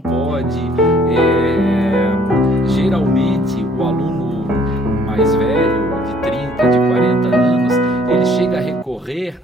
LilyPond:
<<
  \new Staff \with { instrumentName = "Grand piano" } { \time 3/4 \key e \minor \tempo 4 = 81 << { r4 a'8 b'4 b'8 | g'2 r4 | r4 a'8 b'4 cis''8 | dis''8 b'8 dis''8 b'8 b'8. r16 | } \\ { r4. <e' g'>4. | <c' e'>2 r4 | r4. e'4. | <fis' b'>4. r8 <dis' fis'>4 | } >> }
  \new Staff \with { instrumentName = "Grand piano" } { \clef bass \time 3/4 \key e \minor e,8 b,8 e4 g4 | c,8 g,8 c4 e4 | cis,8 a,8 cis4 cis'4 | b,8 fis8 b4 fis4 | }
>>